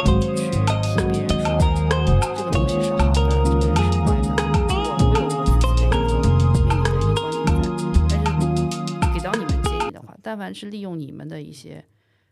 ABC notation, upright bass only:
X:1
M:4/4
L:1/16
Q:1/4=97
K:Bbm
V:1 name="Upright bass" clef=bass
A,,, z2 A,,,4 z E,,4- E,, G,,, z2 | D,, z2 D,,4- D,, F,,2 D,,3 F,, z2 | B,,, z2 B,,,4 z F,,,4- F,,, A,,, z2 | E,, z2 E,,4 z8 z |]